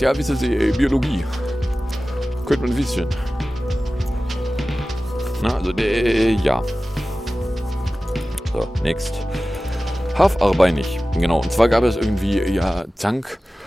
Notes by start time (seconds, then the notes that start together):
Already playing: F#3 G3 A3 B3 C#4 E4 F#4 A4
0.00 F#4
0.13 B1 G3, cabasa
0.28 G3, cabasa
0.32 cabasa
0.34 cabasa
0.36 cabasa
0.39 cabasa
0.41 F#3, cabasa
0.44 cabasa
0.58 B3, cabasa
0.61 cabasa
0.64 cabasa
0.66 cabasa
0.68 cabasa
0.71 F#3, kick, cabasa
0.73 cabasa
0.87 A3, cabasa
1.02 G3, snare, cabasa
1.17 A3, cabasa
1.32 B3, cabasa
1.47 F#4, cabasa
1.62 G3, kick, cabasa
1.77 G3
1.91 F#3, cabasa
2.07 B3, cabasa
2.21 F#3, cabasa
2.36 A3
2.51 B1 G3, cabasa
2.66 A3, cabasa
2.70 cabasa
2.74 cabasa
2.78 B3, cabasa
2.81 cabasa
2.85 cabasa
2.89 cabasa
2.92 F#4, cabasa
2.96 cabasa
3.10 G3, kick, cabasa
3.25 G3, cabasa
3.40 F#3, snare, cabasa
3.55 B3, cabasa
3.70 F#3, kick, cabasa
3.85 A3, cabasa
3.99 G3, kick, cabasa
4.14 A3
4.29 B3, cabasa
4.44 F#4, cabasa
4.59 G3, snare, cabasa
4.69 snare
4.74 G3
4.79 snare
4.89 B1 F#3, cabasa
4.97 cabasa
5.04 B3
5.18 F#3, cabasa
5.33 A3, cabasa
5.48 G3, kick, cabasa
5.63 A3, cabasa
5.78 G1 B3, snare, cabasa
5.84 cabasa
5.89 cabasa
5.93 F#4, cabasa
5.99 cabasa
6.03 cabasa
6.08 G3, cabasa
6.11 cabasa
6.14 cabasa
6.16 cabasa
6.18 cabasa
6.21 G3, cabasa
6.23 cabasa
6.37 F#3, kick, cabasa
6.52 B3
6.67 F#3, cabasa
6.82 A3, cabasa
6.86 cabasa
6.90 cabasa
6.93 G3, snare, cabasa
6.97 cabasa
7.01 cabasa
7.08 A3, cabasa
7.26 B1 B3, cabasa
7.41 F#4, kick
7.56 G3, cabasa
7.71 G3, cabasa
7.86 F#3, kick, cabasa
8.01 A1 B3, cabasa
8.16 F#3, snare, cabasa
8.31 A3, cabasa
8.45 G3, kick, cabasa
8.60 A3, cabasa
8.75 G1 E3 D4 E4 B4, kick, cabasa
8.90 D4
9.05 G3, cabasa
9.20 B3, cabasa
9.34 D4, snare, cabasa
9.49 G4
9.64 B1 G3, cabasa
9.72 cabasa
9.79 G3, cabasa
9.87 cabasa
9.94 E3, cabasa
10.09 D4, cabasa
10.23 E3, kick, cabasa
10.38 D4, cabasa
10.53 G3, snare, cabasa
10.68 B3, cabasa
10.83 D4, cabasa
10.98 G4, cabasa
11.12 G3, kick, cabasa
11.28 G3
11.42 E3, cabasa
11.57 D4, cabasa
11.71 E3, snare, cabasa
11.87 D4
12.02 B1 G3, cabasa
12.17 B3, cabasa
12.31 D4, cabasa
12.46 G4, cabasa
12.61 G3, kick, cabasa
12.66 cabasa
12.71 cabasa
12.76 G3, cabasa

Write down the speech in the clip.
Ja, wissen Sie, äh, Biologie. Könnte man wissen. Na, also, äh, ja. So, next. Hafarbeinig. Genau, und zwar gab es irgendwie, ja, Zank